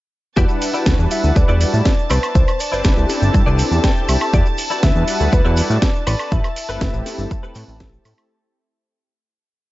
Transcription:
0.36 E2 G3 D4 E4 F#4 G4 B4 D5 F#5 A5, kick, maracas, shaker
0.48 maracas, shaker
0.61 muted clean electric guitar stroke, open hi-hat, maracas, shaker
0.74 G3 D4 E4 F#4 G4 B4 D5, shaker, maracas
0.86 D2, kick, snare, maracas, shaker
0.98 E2 G3 D4 E4 B4 F#5, muted clean electric guitar stroke, shaker
1.11 E5, open hi-hat, maracas, shaker
1.23 D2, maracas, shaker
1.36 D2 D5, muted clean electric guitar stroke, kick, maracas, shaker
1.48 E2 E4 F#4 G4 D5, shaker
1.60 G3 D4 E4 F#4 A4, open hi-hat, maracas, shaker
1.74 A2, maracas, shaker
1.85 kick, snare, shaker, maracas
1.99 shaker
2.10 C2 E4 B4 C5 D5, open hi-hat, high woodblock, maracas, shaker
2.23 high woodblock, maracas, shaker
2.35 C2 C5, kick, maracas, shaker
2.48 high woodblock, maracas, shaker
2.59 D5, muted clean electric guitar stroke, open hi-hat, maracas, shaker
2.72 G1 C4 D4 E4 G4 B4 C5 D5, maracas, shaker
2.84 G1, kick, snare, maracas, shaker
2.96 C2 C4 D4 E4 G4 A4, muted clean electric guitar stroke, shaker
3.09 snare, open hi-hat, maracas, shaker
3.22 G1, maracas, shaker
3.34 G2, muted clean electric guitar stroke, kick, maracas, shaker
3.46 C2 E4 B4 C5 D5, shaker
3.59 open hi-hat, maracas, shaker
3.71 E2, maracas, shaker
3.84 G5, kick, snare, maracas, shaker
3.97 shaker
4.09 C2 E5, open hi-hat, high woodblock, maracas, shaker
4.21 high woodblock, maracas, shaker
4.33 E2 E4 F#4 G4 D5, kick, maracas, shaker
4.46 maracas, shaker
4.57 muted clean electric guitar stroke, open hi-hat, maracas, shaker
4.70 G3 D4 E4 F#4 G4 B4 D5, maracas, shaker
4.83 D2 E5, kick, snare, maracas, shaker
4.95 E2 G3 D4 E4 B4 F#5, muted clean electric guitar stroke, shaker
5.08 open hi-hat, maracas, shaker
5.20 D2, maracas, shaker
5.32 D2 B4, muted clean electric guitar stroke, kick, maracas, shaker
5.45 E2 E4 F#4 G4 D5, shaker
5.51 E5
5.57 G3 D4 E4 F#4 A4 D5, open hi-hat, maracas, shaker
5.70 A2, shaker, maracas
5.82 kick, snare, shaker, maracas
5.95 shaker
6.07 A1 C4 G4 A4 B4 D5, open hi-hat, high woodblock, maracas, shaker
6.19 high woodblock, shaker, maracas
6.32 A1 E5, kick, maracas, shaker
6.44 high woodblock, maracas, shaker
6.56 muted clean electric guitar stroke, open hi-hat, shaker, maracas
6.69 G1 A3 C4 E4 G4 A4 B4, maracas, shaker
6.81 G1, kick, snare, maracas, shaker
6.93 A1 A3 C4 E4 G4 A4, muted clean electric guitar stroke, maracas, shaker
7.06 snare, open hi-hat, maracas, shaker
7.17 G1, maracas, shaker
7.31 muted clean electric guitar stroke, kick, maracas, shaker
7.43 C4 G4 A4 B4, shaker
7.55 A2, open hi-hat, maracas, shaker
7.68 A1, maracas, shaker
7.80 kick, snare, maracas, shaker
7.93 shaker
8.05 A2, open hi-hat, high woodblock, maracas, shaker
8.17 high woodblock, maracas, shaker

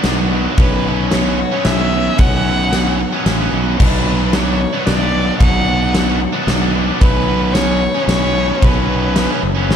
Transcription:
Already playing: B2 F#3 B3 D4 F#4
0.04 B1, snare, ride
0.18 F#3 B3 D4 F#4
0.31 B2 F#3 B3 D4 F#4
0.45 B3 D4 F#4
0.57 B1 B2 F#3 B3 C#4 B4, kick, ride
0.85 B2 F#3 B3 C#4
1.11 B2 F#3 B3 C#4 C#5, snare, ride
1.25 F#3 B3 C#4
1.39 muted overdriven electric guitar stroke, muted distorted electric guitar stroke
1.52 F#3 B3 C#4
1.65 B1 E5, snare, ride
1.79 F#3 B3 C#4
1.92 B2 F#3 B3 C#4
2.06 F#3 B3 C#4
2.18 B1 B2 F#3 B3 C#4 F#5, kick, ride
2.47 B2 F#3 B3 C#4
2.73 B2 F#3 B3 C#4, snare, ride
2.85 F#3 B3 C#4
2.99 muted distorted electric guitar stroke, muted overdriven electric guitar stroke
3.12 F#3 B3 C#4
3.26 A1, snare, ride
3.39 F#3 B3 C#4
3.53 B1 B2 F#3 B3 C#4
3.67 F#3 B3 C#4
3.80 B1 B2 F#3 B3 D4 B4, kick, crash
4.06 B2 F#3 B3 D4
4.33 B2 F#3 B3 D4 C#5, snare, ride
4.46 F#3 B3 D4
4.61 muted overdriven electric guitar stroke, muted distorted electric guitar stroke
4.74 F#3 B3 D4
4.87 B1 D5, snare, ride
5.01 F#3 B3 D4
5.14 B2 F#3 B3 D4
5.26 F#3 B3 D4
5.39 B1 B2 F#3 B3 D4 F#5, kick, ride
5.66 B2 F#3 B3 D4
5.93 B2 F#3 B3 D4, snare, ride
6.06 F#3 B3 D4
6.20 muted distorted electric guitar stroke, muted overdriven electric guitar stroke
6.33 F#3 B3 D4
6.47 B1, snare, ride
6.60 F#3 B3 D4
6.73 B2 F#3 B3 D4
6.87 F#3 B3 D4
7.00 B1 B2 F#3 B3 C#4 B4, kick, ride
7.27 B2 F#3 B3 C#4
7.53 B2 F#3 B3 C#4 C#5, snare, ride
7.68 F#3 B3 C#4
7.81 muted distorted electric guitar stroke, muted overdriven electric guitar stroke
7.95 F#3 B3 C#4
8.08 B1 C#5, snare, ride
8.21 F#3 B3 C#4
8.34 B2 F#3 B3 C#4
8.47 F#3 B3 C#4
8.61 B1 B2 F#3 B3 C#4 B4, kick, ride
8.89 B2 F#3 B3 C#4
9.16 B2 F#3 B3 C#4, snare, ride
9.28 F#3 B3 C#4
9.42 F#1, muted overdriven electric guitar stroke, muted distorted electric guitar stroke
9.57 F#3 B3 C#4
9.69 A1, snare

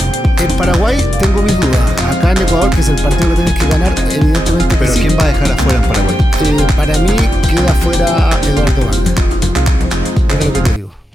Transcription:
Already playing: A#2 D3 G3 C4 G4 G5
0.00 F1, open hi-hat
0.13 C5, closed hi-hat
0.24 kick, djembe tone
0.38 F1 C5, clap, closed hi-hat
0.49 C4, open hi-hat, djembe tone, djembe bass
0.63 F1 D4, open hi-hat
0.74 D5, kick, clap
0.88 F1, closed hi-hat, djembe tone
0.99 A#4, open hi-hat, djembe bass
1.13 F5, closed hi-hat
1.23 F1 C3 F3 G#3 C4 D#4 F4 G#4 D#5, kick, clap, djembe tone, shekere
1.37 D#4, closed hi-hat, djembe tone
1.48 open hi-hat, djembe slap, high conga, low conga, shekere
1.62 C2 C4 F4 G#4 F5, clap, closed hi-hat, low conga, shekere
1.73 G#4, kick, clap, shekere
1.87 C5, closed hi-hat, djembe slap, high conga
1.98 F1 C4 F4 G#4 D#5 F5, clap, open hi-hat, shekere
2.12 C5, closed hi-hat, high conga, shekere
2.23 kick, low conga, shekere
2.37 F1 C4 F4 G#4 C5 D#5, clap, closed hi-hat
2.47 D#4 F5, open hi-hat, djembe tone, shekere
2.61 F1 C4 F4 G#4 F5, closed hi-hat, shekere
2.73 G#4 G#5, kick, clap, djembe bass, shekere
2.86 F1 C4 F4 G#4 D5, closed hi-hat
2.97 F4 G#5, open hi-hat, shekere
3.11 C5, closed hi-hat, djembe slap, low conga, shekere
3.22 F1 C4 F4 G#4 C5 D#5, kick, clap, djembe tone, shekere
3.36 D#4, closed hi-hat, djembe tone
3.47 kick, open hi-hat, djembe slap, high conga, low conga, shekere
3.60 C2 C4 F4 G#4 F5, clap, closed hi-hat, low conga, shekere
3.72 G#4, kick, clap, shekere
3.85 C5, clap, closed hi-hat, djembe slap, high conga
3.96 F1 C4 F4 G#4 D#5, open hi-hat, djembe slap, shekere
4.10 C5, closed hi-hat, high conga, shekere
4.21 kick, djembe tone, shekere
4.35 F1 C4 F4 G#4 C5 D#5, clap, closed hi-hat
4.46 D#4, open hi-hat, djembe tone, djembe bass, shekere
4.60 F1 C4 F4 G#4 F5, open hi-hat, shekere
4.71 G#4 D#5, kick, clap, shekere
4.84 F1 C4 F4 G#4 D5, closed hi-hat, djembe tone, low conga
4.95 F4, open hi-hat, djembe bass, shekere
5.09 C5, closed hi-hat, high conga, shekere
5.21 F1 A#2 D3 G3 A#3 D4 F4 G4 D5 F5, kick, clap, djembe tone, shekere
5.34 D4, closed hi-hat, djembe tone
5.45 open hi-hat, djembe slap, high conga, low conga, shekere
5.59 C2 A#3 C4 D4 G4 F5, clap, closed hi-hat, low conga, shekere
5.70 G4, kick, clap, shekere
5.83 C5, closed hi-hat, djembe slap, high conga
5.95 F1 A#3 D4 G4 D5 G5, clap, open hi-hat, shekere
6.08 C5, closed hi-hat, high conga, shekere
6.19 kick, low conga, shekere
6.33 F1 A#3 D4 G4 C5 D5, clap, closed hi-hat
6.45 D4, open hi-hat, djembe tone, shekere
6.50 A#5
6.58 F1 A#3 C4 D4 G4 F5 G5, closed hi-hat, shekere
6.69 G4, kick, clap, djembe bass, shekere
6.83 F1 A#3 D4 G4 C5, closed hi-hat
6.94 F4 F5, open hi-hat, shekere
7.08 C5, closed hi-hat, djembe slap, low conga, shekere
7.19 F1 A#3 D4 F4 G4 D5 G5, kick, clap, djembe tone, shekere
7.32 D4, closed hi-hat, djembe tone
7.43 G5, kick, open hi-hat, djembe slap, high conga, low conga, shekere
7.57 C2 A#3 C4 D4 G4 F5, clap, closed hi-hat, low conga, shekere
7.68 G4, kick, clap, shekere
7.82 C5, clap, closed hi-hat, djembe slap, high conga
7.93 F1 A#3 D4 G4 D5, open hi-hat, djembe slap, shekere
8.07 C5, closed hi-hat, high conga, shekere
8.18 kick, djembe tone, shekere
8.32 F1 A#3 D4 G4 C5 D5, clap, closed hi-hat
8.43 D4, open hi-hat, djembe tone, djembe bass, shekere
8.56 F1 A#3 C4 D4 G4 F5, open hi-hat, shekere
8.67 G4, kick, clap, shekere
8.81 F1 A#3 D4 G4 C5, closed hi-hat, djembe tone, low conga
8.91 F4, open hi-hat, djembe bass, shekere
9.06 C5, closed hi-hat, high conga, shekere
9.17 F1 C3 F3 G#3 C4 D#4 F4 G#4 D#5, kick, clap, djembe tone, shekere
9.31 D#4, closed hi-hat, djembe tone
9.42 open hi-hat, djembe slap, high conga, low conga, shekere
9.55 C2 C4 F4 G#4 F5, clap, closed hi-hat, low conga, shekere
9.66 G#4, kick, clap, shekere
9.80 C5, closed hi-hat, djembe slap, high conga
9.91 F1 C4 F4 G#4 D#5, clap, open hi-hat, shekere
10.05 C5, closed hi-hat, high conga, shekere
10.16 kick, low conga, shekere
10.30 F1 C4 F4 G#4 C5 D#5, clap, closed hi-hat
10.41 D#4, open hi-hat, djembe tone, shekere
10.55 F1 C4 F4 G#4 F5, closed hi-hat, shekere
10.65 G#4, kick, clap, djembe bass

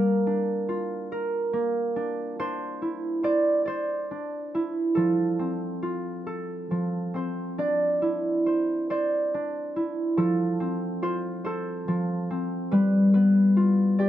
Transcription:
Already playing: A#3 D4 G4 A#4 C5
0.27 D4
0.69 F4
1.12 A#4
1.53 A#3
1.96 D4
2.39 D4 C5
2.82 E4
3.23 C5 D5
3.65 C5 D5
4.11 D4
4.55 E4
4.95 F3 A4
5.39 C4
5.82 F4
6.27 A4
6.71 F3
7.14 C4 C5
7.58 D4 D5
8.02 E4
8.46 C5
8.90 C5 D5
9.34 D4
9.76 E4
10.17 F3 A4
10.60 C4
11.02 F4 C5
11.44 A4 C5
11.88 F3
12.30 C4
12.71 G3 B4
13.14 B3 B4
13.57 F4
13.99 G4 D5

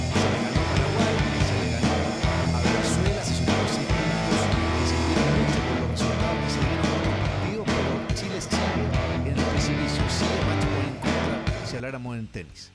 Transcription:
Already playing: E1 B2
0.10 G1 G2 D3 G3
0.15 snare, open hi-hat
0.32 muted overdriven electric guitar stroke, muted distorted electric guitar stroke, muted fingered electric bass stroke, open hi-hat
0.52 E1 E2 B2 E3, kick
0.56 B2 E3, open hi-hat
0.74 G1 G2 D3 G3, kick, open hi-hat
0.99 snare, open hi-hat
1.15 D2 D3 A3 D4, kick
1.20 open hi-hat
1.32 snare
1.38 G1 G2 D3 G3, kick, open hi-hat
1.58 E1 E2 B2, open hi-hat
1.79 E1 E2 B2, snare, open hi-hat
2.04 open hi-hat
2.21 E1 E2 B2 E3, kick, open hi-hat
2.42 E1 E2 B2, open hi-hat
2.62 A1 A2 E3 A3, snare, open hi-hat
2.84 E1 E2 B2, snare, open hi-hat
3.05 muted distorted electric guitar stroke, muted overdriven electric guitar stroke, muted fingered electric bass stroke, kick, open hi-hat
3.26 E1 E2 B2, open hi-hat
3.47 G1 G2 D3 G3, snare, open hi-hat
3.68 muted distorted electric guitar stroke, muted fingered electric bass stroke, muted overdriven electric guitar stroke, open hi-hat
3.89 A1 A2 E3 A3, kick, open hi-hat
4.10 open hi-hat
4.30 G1 G2 D3 G3, snare, open hi-hat
4.51 E1 E2 B2 E3, kick, open hi-hat
4.73 open hi-hat
4.94 open hi-hat
5.14 D2 D3 A3 D4, snare, open hi-hat
5.36 kick
5.48 snare
5.56 E1 E2 B2 E3, kick, open hi-hat
5.77 E1 E2 B2
5.97 E1 E2 B2, snare, open hi-hat
6.19 D2 D3 A3 D4, kick
6.42 open hi-hat
6.53 snare
6.60 E1 E2 B2 E3, kick
6.83 snare, open hi-hat
7.02 G1 G2 D3 G3, kick
7.25 kick, open hi-hat
7.46 muted overdriven electric guitar stroke, muted distorted electric guitar stroke, muted fingered electric bass stroke
7.65 E1 E2 B2 E3, snare, open hi-hat
8.09 kick, open hi-hat
8.21 snare
8.51 E1 E2 B2 E3, snare, open hi-hat
8.71 E1 E2 B2
8.93 E1 E2 B2 E3, kick, open hi-hat
9.14 E1 E2 B2
9.35 E1 E2 B2, snare, open hi-hat
9.56 D2 D3 A3 D4, kick
9.79 open hi-hat
9.98 E1 E2 B2 E3, kick
10.20 snare, open hi-hat
10.40 G1 G2 D3 G3, kick
10.63 kick, open hi-hat
10.83 muted distorted electric guitar stroke, muted overdriven electric guitar stroke, muted fingered electric bass stroke
11.04 E1 E2 B2 E3, snare, open hi-hat
11.47 kick, open hi-hat

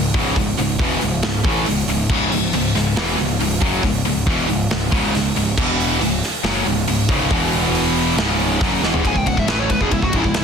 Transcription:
Already playing: C#1 C#2 G#2
0.14 C#1 C#2 G#2 C#3, kick
0.36 C#1 C#2 G#2, kick, open hi-hat
0.57 C#1 C#2 G#2, open hi-hat
0.79 E1 E2 B2 E3, kick, open hi-hat
1.00 C#1 C#2 G#2, open hi-hat
1.23 C#1 C#2 G#2, snare, open hi-hat
1.44 A1 A2 E3 A3, kick, open hi-hat
1.66 C#1 C#2 G#2, open hi-hat
1.88 C#1 C#2 G#2, open hi-hat
2.10 C#1 C#2 G#2 C#3, kick, crash
2.31 C#1 C#2 G#2, open hi-hat
2.53 C#1 C#2 G#2, open hi-hat
2.75 C#1 C#2 G#2, snare, open hi-hat
2.96 E1 E2 B2 E3, snare
3.18 C#1 C#2 G#2, open hi-hat
3.40 C#1 C#2 G#2, open hi-hat
3.62 F#1 F#2 C#3 F#3, kick, open hi-hat
3.82 C#1 C#2 G#2, kick, open hi-hat
4.04 C#1 C#2 G#2, open hi-hat
4.26 E1 E2 B2 E3, kick, open hi-hat
4.48 C#1 C#2 G#2, open hi-hat
4.71 C#1 C#2 G#2, snare, open hi-hat
4.92 C#1 C#2 G#2 C#3, kick, open hi-hat
5.14 C#1 C#2 G#2, snare, open hi-hat
5.36 C#1 C#2 G#2, open hi-hat
5.57 E1 E2 B2 E3, kick, crash
5.80 open hi-hat
6.00 C#1 C#2 G#2, open hi-hat
6.23 snare, open hi-hat
6.44 F#1 F#2 C#3 F#3, snare
6.66 C#1 C#2 G#2, open hi-hat
6.88 C#1 C#2 G#2, open hi-hat
7.09 C#1 C#2 G#2 C#3, kick, open hi-hat
7.30 E1 E2 B2 E3, kick, open hi-hat
7.53 open hi-hat
7.75 open hi-hat
7.96 open hi-hat
8.17 C#1 C#2 G#2 C#3, snare
8.40 open hi-hat
8.61 F#1 F#2 C#3 F#3, kick, snare, open hi-hat
8.83 E1 E2 B2 E3, snare
8.94 floor tom
9.04 C#1 C#2 G#2 G#5, kick, ride
9.15 C#1 C#2 G#2 G5, kick
9.26 C#1 C#2 G#2 F#5, kick, ride
9.37 C#1 C#2 G#2 E5, kick
9.47 A1 A2 E3 A3 B4, snare, ride
9.59 C#5
9.70 C#1 C#2 G#2 B4, kick, ride
9.80 E1 E2 B2 G#4, kick
9.91 C#1 C#2 G#2 E4, kick, ride
10.02 C#1 C#2 G#2 F#4, kick
10.13 C#1 C#2 G#2 E4, kick, ride
10.24 C#1 C#2 G#2, kick
10.34 C#1 C#2 G#2 E4, snare, ride

